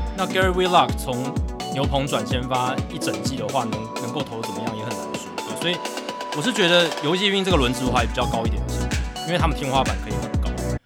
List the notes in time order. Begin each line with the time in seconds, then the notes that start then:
Already playing: B2 F#3 A3 D4 F#4 B4 D5 A5 C#6, riser
0.07 closed hi-hat
0.18 B3, open hi-hat
0.30 snare, closed hi-hat, high conga
0.42 B3, kick, closed hi-hat, high bongo
0.54 B3, closed hi-hat, high conga
0.65 G#5, snare, open hi-hat
0.77 F#3 A3 D4 F#4 B4 E5, closed hi-hat
0.89 A3, kick, snare, closed hi-hat
1.01 closed hi-hat
1.13 B3, open hi-hat
1.25 B3, closed hi-hat
1.36 kick, closed hi-hat
1.48 B3, closed hi-hat
1.60 F#3 F#5, snare, open hi-hat
1.72 closed hi-hat, mid tom
1.84 A3 B3 D4 F#4 B4 F#5, kick, snare, closed hi-hat
1.95 B3, closed hi-hat
2.07 open hi-hat
2.19 B3, closed hi-hat, high conga
2.31 B3, kick, closed hi-hat, high bongo
2.43 closed hi-hat, high conga
2.54 B4, snare, open hi-hat
2.66 A3 D4 F#4 B4 C#5, closed hi-hat
2.78 kick, snare, closed hi-hat
2.90 B3, closed hi-hat
3.02 E4, open hi-hat, high bongo
3.14 snare, closed hi-hat
3.25 B3, kick, closed hi-hat
3.37 B3, closed hi-hat, mid tom
3.49 snare, open hi-hat
3.61 B3, closed hi-hat
3.73 A3 B3 D4 F#4 B4 D5 B5, kick, snare, closed hi-hat
3.85 closed hi-hat
3.96 B3, snare, open hi-hat
4.08 closed hi-hat, high conga
4.20 B3, kick, snare, closed hi-hat, high bongo
4.32 B3, closed hi-hat, high conga
4.43 A5, snare, open hi-hat
4.55 F#3 A3 D4 F#4 B4 E5, closed hi-hat
4.67 B3 F#4 B5, kick, snare, closed hi-hat
4.79 closed hi-hat
4.91 B3, snare, open hi-hat
5.03 closed hi-hat
5.14 B3, kick, snare, closed hi-hat
5.26 B3, closed hi-hat
5.38 A5, snare, open hi-hat
5.50 F#3 A3 D4 F#4 B4 E5, closed hi-hat, mid tom
5.62 A3 B3 D4 F#4 D5 B5, kick, snare, closed hi-hat
5.73 snare, closed hi-hat
5.85 B3, snare, open hi-hat
5.97 snare, closed hi-hat, high conga
6.09 A3 B3 D4 F#4 B4 D5 B5, kick, snare, closed hi-hat, high bongo
6.21 snare, closed hi-hat, high conga
6.32 B3, snare, open hi-hat
6.44 snare, closed hi-hat
6.56 B3 B5, kick, snare, closed hi-hat
6.62 snare
6.68 snare, closed hi-hat
6.74 snare
6.80 A3 B3 D4 F#4 B4 D5 B5, snare, open hi-hat, high bongo
6.86 snare
6.92 snare, closed hi-hat
6.97 snare
7.50 B1 D3 A3 B3 D4 F#4 B4 D5 A5, kick, closed hi-hat, crash
7.62 closed hi-hat, high conga
7.74 B3 B4, open hi-hat
7.86 A1, closed hi-hat, high conga
7.98 B3 B4, kick, clap, closed hi-hat, high bongo
8.10 B3 B4, closed hi-hat
8.21 B1 G#5, open hi-hat, mid tom
8.33 F#3 A3 D4 F#4 B4 E5, closed hi-hat
8.45 A3 A4, kick, closed hi-hat
8.57 B1, closed hi-hat
8.69 B3 B4, open hi-hat
8.81 B3 B4, closed hi-hat
8.92 B1, kick, clap, closed hi-hat
9.04 B3 B4, closed hi-hat
9.16 F#3 F#4 F#5, open hi-hat
9.28 closed hi-hat
9.39 B1 A3 B3 D4 F#4 B4 F#5, kick, closed hi-hat
9.51 B3 B4, closed hi-hat, high conga
9.63 open hi-hat
9.75 A1 B3 B4, closed hi-hat, high conga
9.87 B3 B4, kick, clap, closed hi-hat, high bongo
9.99 closed hi-hat
10.10 B1 B4 B5, open hi-hat, mid tom
10.22 A3 D4 F#4 B4 C#5 D5, closed hi-hat
10.34 kick, closed hi-hat
10.46 B1 B3 B4, closed hi-hat
10.58 A3 D4 E4 F#4 B4 D5 E5, open hi-hat
10.70 closed hi-hat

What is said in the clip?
那 Gary Whitlock 从 牛棚转先发一整季的话，能能够投的怎么样也很难说，对，所以我是觉得游击兵这个轮值还比较高一点的信心，因为他们天花板可以很高。